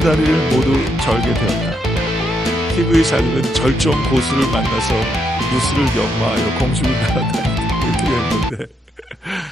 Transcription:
Already playing: lead electric guitar A4
0.01 picked electric bass A1, distorted electric guitar A2 E3, kick, china
0.14 picked electric bass A1, distorted electric guitar A2 E3, kick
0.26 picked electric bass E2, distorted electric guitar E3 B3 E4, kick
0.50 picked electric bass A1, distorted electric guitar A2 E3, snare, china
0.62 picked electric bass A1, distorted electric guitar A2 E3, kick
0.74 picked electric bass G1, distorted electric guitar G2 D3, kick
0.86 picked electric bass A1, distorted electric guitar A2 E3, kick
0.99 picked electric bass C2, distorted electric guitar C3 G3, lead electric guitar A5, kick, china
1.11 picked electric bass A1, distorted electric guitar A2 E3, lead electric guitar G5, kick
1.23 picked electric bass A1, distorted electric guitar A2 E3, lead electric guitar E5, kick
1.36 picked electric bass A1, distorted electric guitar A2 E3, lead electric guitar D5, kick
1.48 picked electric bass A1, distorted electric guitar A2 E3, lead electric guitar E5, snare, china
1.61 lead electric guitar D5
1.72 lead electric guitar C5
1.84 picked electric bass A1, distorted electric guitar A2 E3, lead electric guitar A4, kick
1.96 picked electric bass A1, distorted electric guitar A2 E3 A3, lead electric guitar C5, kick, china
2.08 lead electric guitar A4
2.21 lead electric guitar A4
2.45 picked electric bass E2, distorted electric guitar E3 B3 E4, snare, china
2.70 picked electric bass A1, distorted electric guitar A2 E3, kick
2.94 picked electric bass A1, distorted electric guitar A2 E3 A3, kick, china
3.19 picked electric bass A1, distorted electric guitar A2 E3, kick
3.43 snare, china
3.55 picked electric bass A1, distorted electric guitar A2 E3, kick
3.68 picked electric bass A1, distorted electric guitar A2 E3, kick
3.79 picked electric bass A1, distorted electric guitar A2 E3, kick
3.92 picked electric bass A1, distorted electric guitar A2 E3, lead electric guitar C6, kick, china
4.03 picked electric bass A1, distorted electric guitar A2 E3, kick
4.15 picked electric bass E2, distorted electric guitar E3 B3 E4, kick
4.30 lead electric guitar D6
4.39 picked electric bass A1, distorted electric guitar A2 E3, snare, china
4.44 lead electric guitar C6
4.51 picked electric bass A1, distorted electric guitar A2 E3, kick
4.56 lead electric guitar G5
4.64 picked electric bass C2, distorted electric guitar C3 G3 C4, lead electric guitar C6, kick
4.78 lead electric guitar A5
4.88 picked electric bass A1, distorted electric guitar A2 E3, lead electric guitar G5, kick, china
5.00 picked electric bass C2, distorted electric guitar C3 G3, lead electric guitar D5, kick
5.12 picked electric bass E2, distorted electric guitar E3 B3 E4, lead electric guitar G5, kick
5.37 picked electric bass A1, distorted electric guitar A2 E3 A3, lead electric guitar C6, snare
5.62 picked electric bass B1, distorted electric guitar B2 F#3, mid tom
5.74 picked electric bass A1, distorted electric guitar A2 E3, floor tom
5.86 picked electric bass A1, distorted electric guitar A2 E3 A3, kick, china, crash
6.35 picked electric bass E2, distorted electric guitar E3 B3 E4, snare, china
6.60 picked electric bass A1, distorted electric guitar A2 E3, kick
6.84 picked electric bass A1, distorted electric guitar A2 E3 A3, lead electric guitar D5, kick, china
7.08 picked electric bass A1, distorted electric guitar A2 E3, lead electric guitar G5, kick
7.22 lead electric guitar A5
7.33 lead electric guitar G5, snare, china
7.45 picked electric bass A1, distorted electric guitar A2 E3, lead electric guitar E5, kick
7.57 picked electric bass A1, distorted electric guitar A2 E3, lead electric guitar A5, kick
7.70 picked electric bass A1, distorted electric guitar A2 E3, lead electric guitar C6, kick
7.82 picked electric bass A1, distorted electric guitar A2 E3, lead electric guitar A5, kick, china
7.94 picked electric bass A1, distorted electric guitar A2 E3, lead electric guitar G5, kick
8.06 picked electric bass E2, distorted electric guitar E3 B3 E4, lead electric guitar C6, kick
8.19 lead electric guitar D6
8.30 picked electric bass A1, distorted electric guitar A2 E3, lead electric guitar C6, snare, china
8.43 picked electric bass A1, distorted electric guitar A2 E3, lead electric guitar A5, kick

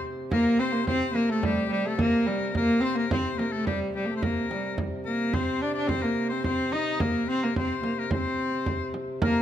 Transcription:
Already playing: harmonium C3
0.04 frame drum
0.31 harmonium C3, viola da gamba A#3, shawm A#4, frame drum
0.59 viola da gamba C4, shawm C5
0.72 viola da gamba A#3
0.87 viola da gamba C4, shawm C5, frame drum
1.14 viola da gamba A#3, shawm A#4, frame drum
1.29 viola da gamba A3, shawm A4
1.43 viola da gamba G3, shawm G4, frame drum
1.70 viola da gamba G3, shawm G4
1.86 viola da gamba A3, shawm A4
1.98 viola da gamba A#3, shawm A#4, frame drum
2.26 viola da gamba G3, frame drum
2.55 viola da gamba A#3, shawm A#4, frame drum
2.80 viola da gamba C4
2.84 shawm C5
2.95 viola da gamba A#3, shawm A#4
3.10 viola da gamba C4, shawm C5, frame drum
3.38 viola da gamba A#3, shawm A#4, frame drum
3.52 viola da gamba A3, shawm A4
3.66 viola da gamba G3, shawm G4, frame drum
3.95 viola da gamba G3, shawm G4, frame drum
4.06 viola da gamba A#3
4.11 viola da gamba A3
4.16 shawm C5
4.23 viola da gamba A#3, shawm A#4, frame drum
4.51 viola da gamba G3, frame drum
4.78 harmonium C3, frame drum
5.05 viola da gamba A#3, shawm A#4
5.33 viola da gamba C4, shawm C5, frame drum
5.62 viola da gamba D4, shawm D5
5.74 viola da gamba D4, shawm D5
5.87 viola da gamba C4, shawm C5, frame drum
6.02 viola da gamba A#3, shawm A#4
6.29 viola da gamba C4, shawm C5
6.44 viola da gamba C4, shawm C5, frame drum
6.72 viola da gamba D#4, shawm D#5, frame drum
7.00 viola da gamba A#3, shawm A#4, frame drum
7.29 viola da gamba C4, shawm C5
7.42 viola da gamba A#3, shawm A#4
7.56 viola da gamba C4, shawm C5, frame drum
7.83 viola da gamba A#3, frame drum
7.98 viola da gamba A#3, shawm A#4
8.11 viola da gamba C4, shawm C5, frame drum
8.38 frame drum
8.66 frame drum
8.94 frame drum
9.22 harmonium C3, viola da gamba A#3, hammered dulcimer A#4, shawm A#4, frame drum

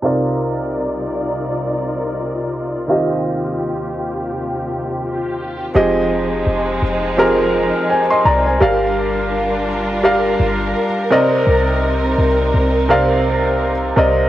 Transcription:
0.02 string section C2 C3 D#4 F4 A#4 D5, grand piano C3 C4 D#4 F4 A#4 D5
2.88 string section D#2 C3 G4, grand piano D#3 C4 F4 G4 D#5
5.75 808-style bass F1, grand piano F3 C4 G4 G#4 D#5, string section F3 G#3 C4 D#4
6.47 808-style bass F1
6.82 808-style bass F1
7.17 grand piano F3 C4 G4 G#4 A#4
7.90 grand piano C5 G#5
8.11 grand piano D#5 C6
8.25 808-style bass C2, grand piano D5 A#5
8.46 grand piano C5 G#5
8.60 808-style bass G1, grand piano G3 G4 A#4 D5 F5, string section G3 D4 F4 A#4
10.03 grand piano G3 G4 A#4 D5 F5
10.40 808-style bass G1
11.10 grand piano C3 C4 A#4 D5 D#5, string section C3 C4 D#4
11.47 808-style bass C2
12.18 808-style bass C2
12.54 808-style bass C2
12.89 grand piano C3 C4 A#4 D5 F5
13.96 808-style bass C2, grand piano C3 C4 A#4 D5 D#5

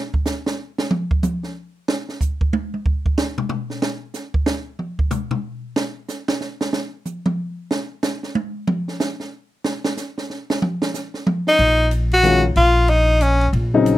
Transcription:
0.14 kick
0.26 snare, hi-hat pedal
0.46 snare
0.78 snare
0.91 mid tom
1.11 kick
1.23 hi-hat pedal, mid tom
1.43 snare
1.88 snare
2.09 snare
2.21 kick, hi-hat pedal
2.41 kick
2.53 high tom
2.74 high tom
2.86 kick
3.06 kick
3.18 snare, hi-hat pedal
3.38 floor tom
3.49 floor tom
3.70 snare
3.82 snare
4.14 snare, hi-hat pedal
4.34 kick
4.46 snare
4.79 mid tom
4.99 kick
5.11 floor tom, hi-hat pedal
5.31 floor tom
5.76 snare
6.08 snare, hi-hat pedal
6.28 snare
6.41 snare
6.61 snare
6.73 snare
7.05 hi-hat pedal, mid tom
7.26 mid tom
7.71 snare
8.03 snare, hi-hat pedal
8.23 snare
8.35 high tom
8.67 mid tom
8.88 snare
9.00 snare, hi-hat pedal
9.20 snare
9.64 snare
9.84 snare
9.97 snare, hi-hat pedal
10.18 snare
10.30 snare
10.50 snare
10.62 mid tom
10.82 snare
10.94 snare, hi-hat pedal
11.14 snare
11.27 mid tom
11.47 tenor saxophone D#4, snare
11.59 upright bass A#1, ride
11.91 hi-hat pedal, ride
12.11 tenor saxophone F#4, ride
12.23 grand piano D#3 G#3 C#4 F4, hi-hat pedal, ride
12.56 upright bass A#1, tenor saxophone F4, ride
12.88 tenor saxophone D#4, ride
13.21 tenor saxophone C#4, hi-hat pedal, ride
13.41 ride
13.53 upright bass A#1, ride
13.74 grand piano C#3 F#3 C4 D#4
13.86 hi-hat pedal, ride

